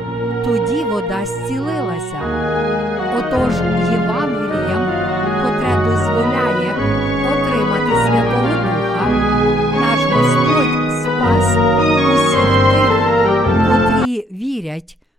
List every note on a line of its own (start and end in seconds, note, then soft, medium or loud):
0.00 0.18 A#1 medium
0.00 0.19 A#2 medium
0.00 0.42 A#2 medium
0.00 1.59 C#4 medium
0.00 1.59 A#4 medium
0.25 0.63 F#5 medium
0.65 1.03 F5 medium
1.04 1.36 A#1 soft
1.04 1.36 A#2 medium
1.04 1.43 A#5 medium
1.42 1.63 G#5 medium
1.62 2.17 F#3 medium
1.62 2.17 F#4 medium
1.62 2.17 F#5 medium
1.82 2.20 A#5 medium
2.19 2.53 D#2 medium
2.19 3.32 F#3 medium
2.19 2.98 G#3 medium
2.19 3.31 A#3 medium
2.19 2.95 A#3 medium
2.19 3.01 G#4 medium
2.19 2.99 G#4 medium
2.19 2.95 D#5 medium
2.19 2.98 G#5 medium
2.19 2.99 G#5 medium
2.19 2.94 F#6 medium
2.98 3.18 F#3 medium
2.98 3.35 A#3 medium
2.98 3.20 F#4 medium
2.98 3.18 F#4 medium
2.98 3.38 D#5 medium
2.98 3.17 F#5 medium
2.98 3.18 F#5 medium
2.98 3.35 F#6 medium
3.17 3.36 D#3 medium
3.17 3.36 D#4 medium
3.17 3.38 D#4 medium
3.17 3.35 D#5 medium
3.17 3.36 D#5 medium
3.35 3.67 F1 medium
3.35 3.90 F2 medium
3.35 3.68 F2 medium
3.35 4.51 D3 medium
3.35 4.12 F3 medium
3.35 4.12 G#3 medium
3.35 4.51 G#3 medium
3.35 4.14 F4 medium
3.35 4.15 F4 medium
3.35 4.13 D5 medium
3.35 4.13 F5 medium
3.35 4.12 F6 medium
4.13 4.50 D3 medium
4.13 4.52 G#3 medium
4.13 4.50 D4 medium
4.13 4.52 D5 medium
4.13 4.50 D5 medium
4.13 4.52 F6 medium
4.49 4.81 F#1 medium
4.49 4.81 F#2 medium
4.49 4.68 D#3 medium
4.49 6.74 D#3 medium
4.49 5.62 F#3 medium
4.49 6.73 A#3 medium
4.49 4.67 D#4 medium
4.49 4.68 D#4 medium
4.49 4.67 D#5 medium
4.49 4.68 D#5 medium
4.49 5.61 D#5 medium
4.49 5.63 F#6 medium
4.68 4.87 F#3 medium
4.68 4.89 F#4 medium
4.68 4.76 F#4 medium
4.68 4.87 F#5 medium
4.68 4.88 F#5 medium
4.86 5.06 F3 medium
4.86 5.07 F4 medium
4.86 5.10 F4 medium
4.86 5.07 F5 medium
5.06 5.26 F#3 medium
5.06 5.27 F#4 medium
5.06 5.25 F#4 medium
5.06 5.27 F#5 medium
5.24 5.62 G#3 medium
5.24 5.64 G#4 medium
5.24 5.63 G#4 medium
5.24 5.63 G#5 medium
5.24 5.62 G#5 medium
5.62 5.94 F#1 medium
5.62 5.94 F#2 medium
5.62 5.99 F#3 medium
5.62 6.02 F#4 medium
5.62 6.01 F#4 medium
5.62 5.99 D#5 medium
5.62 6.00 F#5 medium
5.62 6.01 F#5 medium
5.62 6.00 F#6 medium
5.99 6.78 F#3 medium
5.99 6.20 A#3 medium
5.99 6.20 A#4 medium
5.99 6.21 A#4 medium
5.99 6.78 D#5 medium
5.99 6.19 A#5 medium
5.99 6.20 A#5 medium
5.99 6.80 F#6 medium
6.18 6.76 B3 medium
6.18 6.77 B4 medium
6.18 6.80 B4 loud
6.18 6.77 B5 medium
6.76 7.08 G#1 medium
6.76 7.08 G#2 medium
6.76 7.88 D#3 medium
6.76 7.52 G#3 medium
6.76 7.88 B3 medium
6.76 7.53 C#4 medium
6.76 7.52 B4 medium
6.76 7.52 C#5 medium
6.76 7.55 C#5 medium
6.76 7.51 C#6 medium
6.76 7.53 C#6 medium
6.76 7.54 D#6 medium
7.52 7.91 G#3 medium
7.52 7.90 B3 medium
7.52 7.90 B4 medium
7.52 7.89 B5 medium
7.52 7.89 B5 loud
7.52 7.88 D#6 medium
7.89 8.20 A#1 medium
7.89 8.20 A#2 medium
7.89 9.01 G3 medium
7.89 8.63 G3 medium
7.89 8.07 A#3 loud
7.89 9.01 C#4 medium
7.89 8.64 A#4 medium
7.89 7.97 A#4 medium
7.89 8.08 A#4 medium
7.89 8.07 A#5 medium
7.89 8.07 A#5 loud
7.89 8.63 C#6 medium
8.07 8.26 G#3 medium
8.07 8.26 G#4 medium
8.07 8.27 G#4 medium
8.07 8.26 G#5 medium
8.25 8.45 G3 medium
8.25 8.45 G4 medium
8.25 8.44 G4 medium
8.25 8.45 G5 loud
8.25 8.46 G5 medium
8.44 8.65 F3 medium
8.44 8.66 F4 medium
8.44 8.65 F4 medium
8.44 8.64 F5 medium
8.44 8.65 F5 medium
8.63 8.99 G3 medium
8.63 9.02 G3 medium
8.63 9.00 G4 medium
8.63 9.03 G4 medium
8.63 8.99 A#4 medium
8.63 8.99 G5 medium
8.63 9.01 G5 medium
8.63 9.03 C#6 medium
9.00 9.31 B1 medium
9.00 9.31 B2 medium
9.00 11.21 D#3 medium
9.00 9.74 G#3 medium
9.00 9.85 G#3 medium
9.00 11.18 B3 medium
9.00 9.76 G#4 medium
9.00 9.49 G#4 loud
9.00 9.83 B4 medium
9.00 9.76 G#5 loud
9.00 9.77 G#5 loud
9.00 9.86 D#6 medium
9.75 10.12 C#4 loud
9.75 10.11 C#5 loud
9.75 10.14 C#5 loud
9.75 10.12 C#6 loud
10.11 10.42 B1 medium
10.11 10.42 B2 medium
10.11 10.46 G#3 medium
10.11 10.29 B3 loud
10.11 10.29 B4 loud
10.11 10.29 B4 medium
10.11 10.46 B4 medium
10.11 10.30 B5 loud
10.11 10.30 B5 medium
10.11 10.46 D#6 medium
10.29 10.49 C#4 medium
10.29 10.48 C#5 medium
10.29 10.38 C#5 medium
10.29 10.48 C#6 loud
10.29 10.49 C#6 loud
10.48 11.21 G#3 medium
10.48 10.67 D#4 medium
10.48 11.21 B4 medium
10.48 10.56 D#5 medium
10.48 10.58 D#5 medium
10.48 10.67 D#6 loud
10.48 10.68 D#6 loud
10.48 11.21 D#6 medium
11.04 11.21 B3 medium
11.04 11.25 B4 loud
11.04 11.13 B4 medium
11.04 11.21 B5 medium
11.04 11.12 B5 loud
11.21 11.53 F#1 medium
11.21 11.54 F#2 loud
11.21 12.31 D#3 medium
11.21 12.35 F#3 medium
11.21 13.45 A#3 medium
11.21 11.79 A#3 loud
11.21 13.46 A#4 medium
11.21 11.81 A#4 loud
11.21 11.78 A#4 loud
11.21 11.79 A#5 loud
11.21 11.78 A#5 loud
11.21 12.36 D#6 medium
11.78 11.98 D#4 medium
11.78 11.99 D#5 loud
11.78 11.98 D#5 medium
11.78 11.98 D#6 loud
11.78 11.87 D#6 medium
11.96 12.33 C#4 loud
11.96 12.33 C#5 loud
11.96 12.33 C#5 medium
11.96 12.34 C#6 loud
11.96 12.33 C#6 medium
12.33 12.64 G1 medium
12.33 12.64 G2 medium
12.33 13.45 E3 medium
12.33 13.47 G3 medium
12.33 12.89 C4 loud
12.33 12.91 C5 loud
12.33 12.90 C5 loud
12.33 12.90 C6 loud
12.33 13.45 E6 medium
12.89 12.98 A3 loud
12.89 13.10 A4 loud
12.89 13.09 A4 medium
12.89 13.09 A5 loud
12.89 13.09 A5 medium
13.07 13.26 A#3 loud
13.07 13.27 A#4 loud
13.07 13.27 A#5 medium
13.07 13.27 A#5 loud
13.25 13.44 G3 loud
13.25 13.46 G4 medium
13.25 13.35 G4 medium
13.25 13.33 G5 medium
13.25 13.45 G5 loud
13.44 13.76 F1 medium
13.44 13.98 F2 medium
13.44 13.76 F2 medium
13.44 14.05 C3 medium
13.44 14.05 F3 medium
13.44 14.02 A3 loud
13.44 14.05 C4 medium
13.44 14.03 A4 loud
13.44 14.01 A4 loud
13.44 14.05 C5 medium
13.44 14.00 A5 loud
13.44 14.02 A5 loud
13.44 14.05 F6 medium
14.01 14.05 F#3 medium
14.01 14.05 F#4 loud
14.01 14.05 F#5 medium
14.01 14.05 F#5 loud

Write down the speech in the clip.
Тоді вода зцілилася. Отож, Євангелієм, котре дозволяє отримати Святого Духа, наш Господь спас усіх тих, котрі вірять